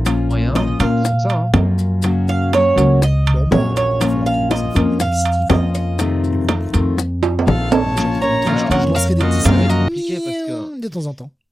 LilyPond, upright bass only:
\new Staff \with { instrumentName = "Upright bass" } { \clef bass \time 4/4 \key bes \minor \tempo 4 = 121 bes,,4. bes,4. ges,4~ | ges,4. des,4. bes,,4~ | bes,,4. f,4. f,4~ | f,4. f,4. bes,,4~ |
bes,,4. f,4. ges,4 | }